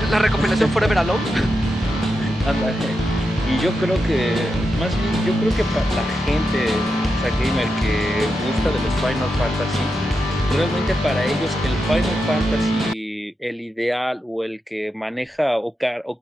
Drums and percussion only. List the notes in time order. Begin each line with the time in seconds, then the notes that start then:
0.07 kick, open hi-hat
0.27 kick
0.47 snare, open hi-hat
0.85 kick, open hi-hat
1.24 snare, open hi-hat
1.43 kick
1.53 kick
1.63 kick, open hi-hat
1.82 kick
2.02 snare, open hi-hat
2.40 kick, open hi-hat
2.79 snare, open hi-hat
2.99 kick
3.09 kick
3.18 kick, open hi-hat
3.38 kick
3.57 snare, open hi-hat
3.96 kick, open hi-hat
4.35 snare, open hi-hat
4.54 kick
4.64 kick
4.73 kick, open hi-hat
4.93 kick
5.12 snare, open hi-hat
5.51 kick, crash
5.70 crash
5.80 kick
5.90 snare, crash
6.09 crash
6.28 kick, crash
6.47 crash
6.66 snare, crash
6.86 crash
7.04 kick, crash
7.24 crash
7.34 kick
7.44 snare, crash
7.62 crash
7.81 kick, crash
8.00 crash
8.20 snare, crash
8.39 crash
8.57 kick, crash
8.77 crash
8.87 kick
8.96 snare, crash
9.16 crash
9.34 kick, crash
9.54 crash
9.73 snare, crash
9.92 crash
10.11 kick, crash
10.31 crash
10.40 kick
10.50 snare, crash
10.69 crash
10.88 kick, crash
11.08 crash
11.26 snare, crash
11.46 crash
11.64 kick, crash
11.83 crash
11.93 kick
12.02 snare, crash
12.22 crash
12.41 kick, crash
12.60 crash
12.79 snare, crash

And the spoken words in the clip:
La recopilación Forever Alone. ándale, y yo creo que, más bien, yo creo que para la gente, o sea, gamer que gusta de los Final Fantasy, realmente para ellos el Final Fantasy, el ideal o el que maneja o, car- o